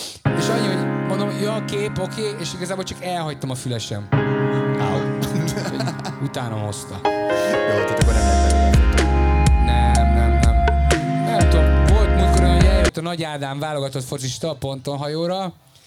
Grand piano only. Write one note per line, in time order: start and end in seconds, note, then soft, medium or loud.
0.25 4.09 C#3 medium
0.25 4.10 G#3 medium
0.25 4.11 C4 medium
0.25 4.11 D#4 medium
0.31 4.12 F4 medium
4.12 7.98 C3 medium
4.12 7.96 C#3 medium
4.12 7.97 G#3 medium
4.16 6.53 D#4 medium
4.16 6.54 G#4 medium
7.05 7.28 D#4 medium
7.05 7.28 G#4 medium
7.05 7.50 G#5 medium
7.30 7.53 F4 medium
7.30 7.52 C5 medium
7.53 7.77 G#4 medium
7.53 7.76 C#5 medium
7.78 8.24 A#4 medium
7.78 8.23 D#5 medium
8.00 8.69 G#3 medium
8.00 8.69 C4 medium
8.00 8.70 D#4 medium
8.00 8.70 F4 medium
8.73 10.54 G#3 medium
8.73 10.55 C4 medium
8.73 10.55 D#4 medium
8.73 10.56 F4 medium
11.39 11.85 G#3 medium
11.39 11.85 C4 medium
11.39 11.86 D#4 medium
11.39 11.86 F4 medium
11.88 12.56 G#3 medium
11.88 12.56 C4 medium
11.88 12.57 D#4 medium
11.88 12.57 F4 medium
12.60 12.89 G#3 medium
12.60 12.89 C4 medium
12.60 12.89 D#4 medium
12.60 12.89 F4 medium